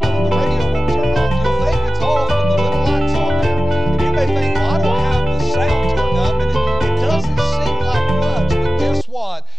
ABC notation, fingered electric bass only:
X:1
M:4/4
L:1/16
Q:1/4=106
K:Gmix
V:1 name="Fingered electric bass" clef=bass
G,,,3 D,,4 B,,, C,,3 B,,,2 _A,,,3 | G,,,3 D,,4 F,,, F,,,3 D,,2 ^F,,,3 | G,,,3 D,,4 F,,, C,,3 B,,,2 D,,3 | G,,,3 D,,4 E,,, F,,,3 D,,2 F,,,3 |]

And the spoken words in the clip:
But the radio won't turn off. You'll think it's off, but the little light's on there. And you may think, well, I don't have the sound turned up, and it, it doesn't seem like much, but guess what?